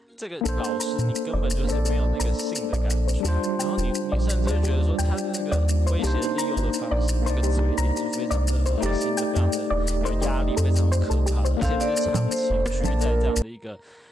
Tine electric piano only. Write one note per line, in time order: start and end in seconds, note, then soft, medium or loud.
0.41 1.62 A#3 medium
0.41 1.63 D4 medium
0.46 1.64 A4 medium
0.46 1.65 C5 medium
1.64 3.18 A#3 medium
1.64 3.20 D4 medium
1.70 3.21 A4 medium
1.70 3.22 D5 medium
3.20 4.41 G3 medium
3.20 4.42 D4 medium
3.26 4.44 F4 medium
3.26 4.45 C5 medium
4.43 5.97 G3 medium
4.43 5.98 D4 medium
4.48 6.00 F4 medium
4.48 6.01 D5 medium
5.99 7.20 A#3 medium
5.99 7.21 D4 medium
6.04 7.22 D#4 medium
6.04 7.24 C5 loud
7.22 8.76 A#3 medium
7.22 8.77 D4 medium
7.27 8.79 D#4 medium
7.27 8.80 D5 medium
8.78 9.99 A3 medium
8.78 10.00 D#4 medium
8.83 10.01 G4 medium
8.83 10.03 D5 medium
10.01 11.55 A3 medium
10.01 11.57 D#4 medium
10.06 11.58 G4 medium
10.06 11.59 D#5 medium
11.57 12.78 A#3 medium
11.57 12.79 D4 medium
11.62 12.80 A4 medium
11.62 12.81 C5 loud
12.80 13.42 A#3 medium
12.80 13.42 D4 medium
12.85 13.42 D5 medium
12.85 13.42 A5 medium